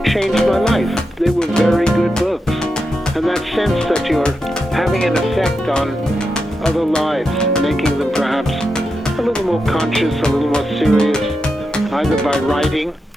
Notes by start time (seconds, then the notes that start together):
0.06 muted nylon-string guitar stroke, cajon bass
0.22 clap
0.27 C3 F3 A3 C4 F4
0.32 C3 F3 A3 C4 F4
0.36 F2 C3 F3 A3 C4 F4, cajon slap, clap
0.53 F3 A3 C4 F4, cajon bass, cajon slap
0.67 F2 C3 F3 A3 C4 F4, cajon bass, clap
0.97 muted nylon-string guitar stroke, cajon bass, cajon slap, clap
1.26 muted nylon-string guitar stroke, cajon bass
1.42 clap
1.48 F3 G#3 D4 F4
1.52 F3 G#3 D4 F4
1.57 A#2 F3 G#3 D4 F4, cajon slap, clap
1.72 G#3 D4 F4, cajon bass
1.86 A#2 F3 G#3 D4 F4, cajon bass, clap
2.17 muted nylon-string guitar stroke, cajon bass, cajon slap, clap
2.47 D#3 A#3 D#4 F#4, cajon bass
2.62 A#3 D#4 F#4, cajon slap, clap
2.76 D#3 A#3 D#4 F#4, cajon slap, clap
2.92 A#3 D#4 F#4, cajon bass
3.06 muted nylon-string guitar stroke, cajon bass, clap
3.22 A#3 D#4 F#4, cajon slap
3.36 cajon slap, clap
3.52 A#3 D#4 F#4
3.66 A#2 F3 A#3 C#4 F4, cajon bass
3.81 A#3 C#4 F4, clap
3.96 F3 A#3 C#4 F4, cajon slap, clap
4.12 A#3 C#4 F4, cajon bass
4.26 muted nylon-string guitar stroke, cajon bass, clap
4.41 F3 A3 C4 F4, cajon slap
4.52 cajon slap
4.57 clap
4.61 cajon bass
4.71 F3 A3 C4 F4, cajon bass
4.87 A#2 F3 A#3 C#4 F4, cajon bass
4.93 F3 A#3 C#4 F4 F#4
4.97 F3 A#3 C#4 F4
5.01 A#2 F3 A#3 C#4 F4, clap
5.15 A#3 C#4 F4, cajon slap, clap
5.22 A4
5.32 A#3, cajon bass, cajon slap
5.43 A#4, cajon bass, clap
5.58 F#4, cajon slap
5.73 F3 A#3 F4, cajon bass, cajon slap, clap
5.78 C#4 D#4 F4
5.89 F3 C#4 D4 F4
5.93 A#3
5.99 D#4
6.03 G#2 A#2 D#3 D4, cajon bass
6.07 G#2 D#3 G#3 A#3 D#4 G#4
6.12 A#2 D#3 G#3 D#4 G#4
6.16 A#2 D#3 G#3 D#4 G#4
6.21 G#2 A#2 D#3 G#3 D#4 G#4, clap
6.36 D#3 G#3 A#3 D#4 G#4, cajon slap, clap
6.51 A#3, cajon bass, cajon slap
6.66 A#3, muted nylon-string guitar stroke, cajon bass, clap
6.82 G#4
6.96 D#3 G#3 D#4 G#4, cajon slap, clap
7.11 D#3 G#3 D#4 G#4
7.26 F#2 C#3 F#3 A#3 C#4 F4 F#4, cajon bass
7.33 F#4
7.41 A#3, clap
7.56 F#3 A#3 C#4 F4 F#4, cajon slap, clap
7.63 A4
7.70 F#3 A#3 C#4 F#4, cajon bass
7.85 A#4, muted nylon-string guitar stroke, cajon bass, clap
8.01 C5
8.16 A3 C#5, cajon slap, clap
8.30 F#3 A#3 C#4 F#4 C5
8.45 F2 C3 F3 A3 C4 F4, cajon bass
8.61 A3, cajon slap, clap
8.75 F3 A3 C4 F4 A#4, cajon slap, clap
8.86 A4
8.90 F3 A3 C4 F4, cajon bass, cajon slap
8.96 F#4
9.06 F4, muted nylon-string guitar stroke, cajon bass, clap
9.22 cajon slap
9.36 F#2, cajon slap, clap
9.50 A2 F3 A3 C4 F4
9.65 A#2 F3 A#3 C#4 F4 A4, cajon bass
9.74 A#4
9.80 A#3 C#4 F4, clap
9.95 F3 A#3 C#4 F4 A4, cajon slap, clap
10.04 A#4
10.11 C#4, cajon bass
10.25 C5, cajon bass, clap
10.40 A#3 C#4 F4, cajon slap
10.55 F4, cajon bass, cajon slap, clap
10.69 A#3 C#4 F4
10.84 G#2 A#2 D#3 G#3 D#4 G#4 A#4, cajon bass
10.93 C5
10.99 D#3 G#3 D#4 G#4, clap
11.14 D#3 G#3 D#4 G#4 A#4, cajon slap, clap
11.22 D5
11.30 cajon bass, cajon slap
11.44 D#5, muted nylon-string guitar stroke, cajon bass, clap
11.58 D#3 G#3 D#4 G#4 A#4
11.74 G#3, cajon slap, clap
11.88 D#3 G3 G#3 D#4 G#4
12.03 F#2 C#3 F#3 A#3 C#4 F#4, cajon bass
12.11 A4
12.18 F#3 A#3 C#4 F#4, cajon slap, clap
12.33 F#3 A#3 C#4 F#4, cajon slap, clap
12.42 A#4
12.48 F#3 A#3 C#4 F#4, cajon bass, cajon slap
12.63 F#4, muted nylon-string guitar stroke, cajon bass, clap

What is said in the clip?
changed my life. They were very good books, and that sense that you're having an effect on other lives, making them perhaps a little more conscious, a little more serious, either by writing